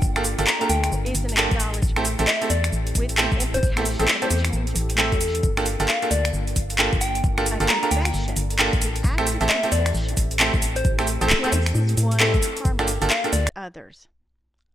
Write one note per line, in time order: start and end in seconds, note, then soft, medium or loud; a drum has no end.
0.00 0.36 G1 loud
0.00 1.56 A#3 medium
0.00 1.56 D4 medium
0.00 1.56 F4 medium
0.00 5.39 A4 medium
0.00 kick loud
0.00 shaker soft
0.16 0.22 A#3 medium
0.16 0.22 D4 medium
0.16 0.22 F4 medium
0.16 0.22 G4 medium
0.16 0.22 A4 loud
0.16 finger snap medium
0.16 shaker soft
0.24 open hi-hat loud
0.24 shaker medium
0.39 0.46 G1 medium
0.39 0.45 A#3 medium
0.39 0.45 D4 medium
0.39 0.45 F4 medium
0.39 0.45 G4 medium
0.39 0.45 A4 loud
0.39 closed hi-hat medium
0.39 shaker soft
0.47 0.56 A#5 medium
0.47 clap loud
0.47 shaker soft
0.61 0.67 A#3 medium
0.61 0.67 D4 medium
0.61 0.67 F4 medium
0.61 0.67 G4 medium
0.61 0.67 A4 medium
0.61 0.67 A#5 medium
0.61 closed hi-hat medium
0.61 shaker soft
0.70 0.90 D2 medium
0.70 0.79 G5 medium
0.70 open hi-hat loud
0.70 shaker medium
0.84 0.89 G5 medium
0.84 finger snap medium
0.84 closed hi-hat medium
0.84 shaker soft
0.92 1.12 G1 medium
0.92 shaker soft
1.06 closed hi-hat medium
1.06 shaker soft
1.15 1.48 G1 medium
1.15 open hi-hat loud
1.15 shaker medium
1.29 closed hi-hat medium
1.29 shaker soft
1.37 1.47 A#3 medium
1.37 1.47 D4 medium
1.37 1.47 F4 medium
1.37 1.47 G4 medium
1.37 1.47 A4 loud
1.37 clap loud
1.37 shaker soft
1.51 1.81 A1 medium
1.51 kick loud
1.51 closed hi-hat soft
1.51 shaker soft
1.60 5.39 C4 medium
1.60 5.39 E4 medium
1.60 5.39 G4 medium
1.60 open hi-hat loud
1.60 shaker medium
1.74 closed hi-hat medium
1.74 shaker soft
1.82 2.16 A1 loud
1.82 kick loud
1.82 shaker soft
1.96 2.03 A3 loud
1.96 2.03 C4 medium
1.96 2.03 E4 medium
1.96 2.03 G4 medium
1.96 2.03 A4 loud
1.96 finger snap medium
1.96 shaker soft
2.05 open hi-hat loud
2.05 shaker medium
2.19 2.26 A1 loud
2.19 2.25 A3 medium
2.19 2.25 C4 medium
2.19 2.25 E4 medium
2.19 2.25 G4 medium
2.19 2.25 A4 loud
2.19 closed hi-hat medium
2.19 shaker soft
2.27 2.45 E5 medium
2.27 clap loud
2.27 shaker soft
2.42 2.48 A3 medium
2.42 2.48 C4 medium
2.42 2.48 E4 medium
2.42 2.48 G4 medium
2.42 2.48 A4 medium
2.42 closed hi-hat medium
2.42 shaker soft
2.50 2.70 E2 medium
2.50 2.68 D5 medium
2.50 open hi-hat loud
2.50 shaker medium
2.64 finger snap medium
2.64 closed hi-hat medium
2.64 shaker soft
2.73 2.93 A1 medium
2.73 shaker soft
2.87 closed hi-hat medium
2.87 shaker soft
2.95 3.29 A1 medium
2.95 kick medium
2.95 open hi-hat loud
2.95 shaker medium
3.09 closed hi-hat medium
3.09 shaker soft
3.18 3.28 A3 medium
3.18 3.28 C4 medium
3.18 3.28 E4 medium
3.18 3.28 G4 medium
3.18 3.28 A4 loud
3.18 clap loud
3.18 shaker soft
3.32 3.61 A1 medium
3.32 kick loud
3.32 shaker soft
3.40 open hi-hat loud
3.40 shaker medium
3.54 3.69 C5 medium
3.54 closed hi-hat medium
3.54 shaker soft
3.63 3.97 A1 loud
3.63 kick loud
3.63 shaker soft
3.77 3.83 A3 loud
3.77 3.83 C4 medium
3.77 3.83 E4 medium
3.77 3.83 G4 medium
3.77 3.83 A4 loud
3.77 finger snap medium
3.77 closed hi-hat soft
3.77 shaker soft
3.85 open hi-hat loud
3.85 shaker medium
3.99 4.07 A1 medium
3.99 4.06 A3 medium
3.99 4.06 C4 medium
3.99 4.06 E4 medium
3.99 4.06 G4 medium
3.99 4.06 A4 loud
3.99 4.15 A4 medium
3.99 closed hi-hat medium
3.99 shaker soft
4.08 clap loud
4.08 shaker soft
4.22 4.28 A3 medium
4.22 4.28 C4 medium
4.22 4.28 E4 medium
4.22 4.28 G4 medium
4.22 4.28 A4 medium
4.22 4.28 C5 medium
4.22 closed hi-hat medium
4.22 shaker soft
4.31 4.51 E2 medium
4.31 4.40 C5 medium
4.31 open hi-hat loud
4.31 shaker medium
4.45 finger snap medium
4.45 closed hi-hat medium
4.45 shaker soft
4.53 4.73 A1 medium
4.53 shaker soft
4.67 closed hi-hat medium
4.67 shaker soft
4.76 5.14 A1 loud
4.76 open hi-hat loud
4.76 shaker medium
4.90 closed hi-hat medium
4.90 shaker soft
4.98 5.08 A3 medium
4.98 5.08 C4 medium
4.98 5.08 E4 medium
4.98 5.08 G4 medium
4.98 5.08 A4 medium
4.98 5.49 A4 medium
4.98 clap loud
4.98 shaker soft
5.12 5.42 E2 medium
5.12 kick loud
5.12 closed hi-hat soft
5.12 shaker soft
5.21 open hi-hat loud
5.21 shaker medium
5.35 closed hi-hat medium
5.35 shaker soft
5.43 5.77 G1 loud
5.43 8.78 A#3 medium
5.43 8.78 D4 medium
5.43 8.78 F4 medium
5.43 13.49 A4 medium
5.43 kick loud
5.43 shaker soft
5.57 5.63 A#3 medium
5.57 5.63 D4 medium
5.57 5.63 F4 medium
5.57 5.63 G4 medium
5.57 5.64 A4 loud
5.57 finger snap medium
5.57 shaker soft
5.66 open hi-hat loud
5.66 shaker medium
5.80 5.87 G1 medium
5.80 5.86 A#3 medium
5.80 5.86 D4 medium
5.80 5.86 F4 medium
5.80 5.86 G4 medium
5.80 5.86 A4 loud
5.80 closed hi-hat medium
5.80 shaker soft
5.88 6.06 F5 medium
5.88 clap loud
5.88 shaker soft
6.02 6.09 A#3 medium
6.02 6.09 D4 medium
6.02 6.09 F4 medium
6.02 6.09 G4 medium
6.02 6.09 A4 medium
6.02 closed hi-hat soft
6.02 shaker soft
6.11 6.31 D2 medium
6.11 6.29 D5 medium
6.11 open hi-hat loud
6.11 shaker medium
6.25 finger snap medium
6.25 closed hi-hat medium
6.25 shaker soft
6.33 6.54 G1 medium
6.33 shaker soft
6.47 closed hi-hat medium
6.47 shaker soft
6.56 6.90 G1 medium
6.56 kick medium
6.56 open hi-hat loud
6.56 shaker medium
6.70 closed hi-hat medium
6.70 shaker soft
6.79 6.89 A#3 medium
6.79 6.89 D4 medium
6.79 6.89 F4 medium
6.79 6.89 G4 medium
6.79 6.89 A4 loud
6.79 clap loud
6.79 shaker soft
6.93 7.22 G1 medium
6.93 kick loud
6.93 shaker soft
7.01 7.19 G5 medium
7.01 open hi-hat loud
7.01 shaker medium
7.15 closed hi-hat medium
7.15 shaker soft
7.24 7.57 G1 loud
7.24 kick loud
7.24 shaker soft
7.38 7.44 A#3 medium
7.38 7.44 D4 medium
7.38 7.44 F4 medium
7.38 7.44 G4 medium
7.38 7.44 A4 loud
7.38 finger snap medium
7.38 shaker soft
7.46 open hi-hat loud
7.46 shaker medium
7.60 7.68 G1 medium
7.60 7.67 A#3 medium
7.60 7.67 D4 medium
7.60 7.67 F4 medium
7.60 7.67 G4 medium
7.60 7.67 A4 loud
7.60 closed hi-hat medium
7.60 shaker soft
7.69 7.78 A#5 medium
7.69 clap loud
7.69 shaker soft
7.83 7.89 A#3 medium
7.83 7.89 D4 medium
7.83 7.89 F4 medium
7.83 7.89 G4 medium
7.83 7.89 A4 medium
7.83 7.88 A#5 medium
7.83 closed hi-hat soft
7.83 shaker soft
7.91 8.12 D2 medium
7.91 8.00 G5 medium
7.91 open hi-hat loud
7.91 shaker medium
8.05 8.11 G5 medium
8.05 finger snap medium
8.05 closed hi-hat medium
8.05 shaker soft
8.14 8.34 G1 medium
8.14 shaker soft
8.28 closed hi-hat soft
8.28 shaker soft
8.36 8.70 G1 medium
8.36 open hi-hat loud
8.36 shaker medium
8.50 closed hi-hat medium
8.50 shaker soft
8.59 8.69 A#3 medium
8.59 8.69 D4 medium
8.59 8.69 F4 medium
8.59 8.69 G4 medium
8.59 8.69 A4 loud
8.59 clap loud
8.59 shaker soft
8.73 9.02 A1 medium
8.73 kick loud
8.73 closed hi-hat soft
8.73 shaker soft
8.82 12.61 C4 medium
8.82 12.61 E4 medium
8.82 12.61 G4 medium
8.82 open hi-hat loud
8.82 shaker medium
8.96 closed hi-hat medium
8.96 shaker soft
9.04 9.38 A1 loud
9.04 kick loud
9.04 shaker soft
9.18 9.24 A3 medium
9.18 9.24 C4 medium
9.18 9.24 E4 medium
9.18 9.24 G4 medium
9.18 9.24 A4 loud
9.18 finger snap medium
9.18 shaker soft
9.27 open hi-hat loud
9.27 shaker medium
9.41 9.48 A1 medium
9.41 9.47 A3 medium
9.41 9.47 C4 medium
9.41 9.47 E4 medium
9.41 9.47 G4 medium
9.41 9.47 A4 loud
9.41 closed hi-hat medium
9.41 shaker soft
9.49 9.67 E5 medium
9.49 clap loud
9.49 shaker soft
9.63 9.70 A3 medium
9.63 9.70 C4 medium
9.63 9.70 E4 medium
9.63 9.70 G4 medium
9.63 9.70 A4 medium
9.63 closed hi-hat soft
9.63 shaker soft
9.72 9.92 E2 medium
9.72 9.90 D5 medium
9.72 open hi-hat loud
9.72 shaker medium
9.86 finger snap medium
9.86 closed hi-hat medium
9.86 shaker soft
9.94 10.15 A1 medium
9.94 shaker soft
10.09 closed hi-hat medium
10.09 shaker soft
10.17 10.51 A1 medium
10.17 kick medium
10.17 open hi-hat loud
10.17 shaker medium
10.31 closed hi-hat medium
10.31 shaker soft
10.40 10.50 A3 medium
10.40 10.50 C4 medium
10.40 10.50 E4 medium
10.40 10.50 G4 medium
10.40 10.50 A4 loud
10.40 clap loud
10.40 shaker soft
10.54 10.83 A1 medium
10.54 kick loud
10.54 shaker soft
10.62 open hi-hat loud
10.62 shaker medium
10.76 10.91 C5 medium
10.76 closed hi-hat medium
10.76 shaker soft
10.85 11.18 A1 loud
10.85 kick loud
10.85 shaker soft
10.99 11.05 A3 medium
10.99 11.05 C4 medium
10.99 11.05 E4 medium
10.99 11.05 G4 medium
10.99 11.05 A4 loud
10.99 finger snap medium
10.99 shaker soft
11.07 open hi-hat loud
11.07 shaker medium
11.21 11.29 A1 medium
11.21 11.27 A3 medium
11.21 11.27 C4 medium
11.21 11.27 E4 medium
11.21 11.27 G4 medium
11.21 11.36 A4 medium
11.21 11.27 A4 loud
11.21 closed hi-hat medium
11.21 shaker soft
11.30 clap loud
11.30 shaker soft
11.44 11.50 A3 medium
11.44 11.50 C4 medium
11.44 11.50 E4 medium
11.44 11.50 G4 medium
11.44 11.50 A4 medium
11.44 11.49 C5 medium
11.44 closed hi-hat medium
11.44 shaker soft
11.52 11.73 E2 medium
11.52 11.61 C5 medium
11.52 open hi-hat loud
11.52 shaker medium
11.66 finger snap medium
11.66 closed hi-hat medium
11.66 shaker soft
11.75 11.95 A2 medium
11.75 shaker soft
11.89 closed hi-hat soft
11.89 shaker soft
11.97 12.36 A2 loud
11.97 open hi-hat loud
11.97 shaker medium
12.11 closed hi-hat medium
12.11 shaker soft
12.20 12.30 A3 medium
12.20 12.30 C4 medium
12.20 12.30 E4 medium
12.20 12.30 G4 medium
12.20 12.30 A4 loud
12.20 12.71 A4 medium
12.20 clap loud
12.20 shaker soft
12.34 12.41 G1 loud
12.34 kick loud
12.34 closed hi-hat soft
12.34 shaker soft
12.43 open hi-hat loud
12.43 shaker medium
12.57 closed hi-hat medium
12.57 shaker soft
12.65 12.99 G1 loud
12.65 13.49 A#3 medium
12.65 13.49 D4 medium
12.65 13.49 F4 medium
12.65 kick loud
12.65 shaker soft
12.79 12.85 A#3 medium
12.79 12.85 D4 medium
12.79 12.85 F4 medium
12.79 12.85 G4 medium
12.79 12.85 A4 loud
12.79 finger snap medium
12.79 shaker soft
12.88 open hi-hat loud
12.88 shaker medium
13.02 13.09 G1 loud
13.02 13.08 A#3 medium
13.02 13.08 D4 medium
13.02 13.08 F4 medium
13.02 13.08 G4 medium
13.02 13.08 A4 loud
13.02 closed hi-hat medium
13.02 shaker soft
13.10 13.28 F5 medium
13.10 clap loud
13.10 shaker soft
13.24 13.30 A#3 medium
13.24 13.30 D4 medium
13.24 13.30 F4 medium
13.24 13.30 G4 medium
13.24 13.30 A4 medium
13.24 closed hi-hat medium
13.24 shaker soft
13.33 13.49 D2 medium
13.33 13.49 D5 medium
13.33 open hi-hat loud
13.33 shaker medium